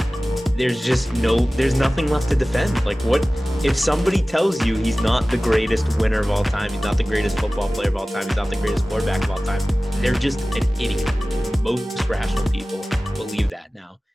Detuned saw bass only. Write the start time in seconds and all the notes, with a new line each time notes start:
Already playing: G#1
1.06 A#1
1.15 C2
1.52 C2
1.61 A#1
1.98 A#1
2.21 A#1
2.31 A#1
2.77 A#1
3.00 C2
3.36 C2
3.60 G#1
4.75 A#1
4.84 A#1
5.31 A#1
5.54 G#1
5.77 D2
6.00 G1
6.46 G1
6.69 G#1
7.06 G#1
7.29 F1
8.44 G1
8.54 G#1
8.90 G#1
9.00 G1
9.36 G1
9.60 G1
9.69 G1
10.15 G1
10.38 G#1
10.75 G#1
10.98 F1
12.14 G1
12.23 F1
12.92 G1
13.38 A#1